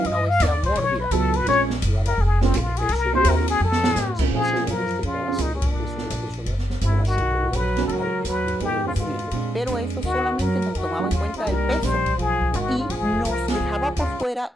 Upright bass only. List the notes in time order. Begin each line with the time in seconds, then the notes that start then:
0.04 G2
0.40 D#2
0.75 B1
1.11 C#2
1.47 A#1
1.82 F#1
2.18 F1
2.53 A#1
2.89 C2
3.24 D#2
3.60 F2
3.95 A2
4.31 A#2
4.67 F#2
5.03 F2
5.38 C#2
5.73 C2
6.10 A#1
6.46 F#1
6.81 G1
7.17 B1
7.53 A#1
7.89 C#2
8.25 D#2
8.60 F2
8.96 G#2
9.31 A#2
9.67 F2
10.03 D#2
10.39 F#2
10.75 F2
11.11 D#2
11.34 muted upright bass stroke
11.47 C2
11.82 A#1
12.18 B1
12.54 G#1
12.89 A#1
13.00 G#1
13.12 F1
13.25 C2
13.60 C#2
13.96 D#2
14.09 C#2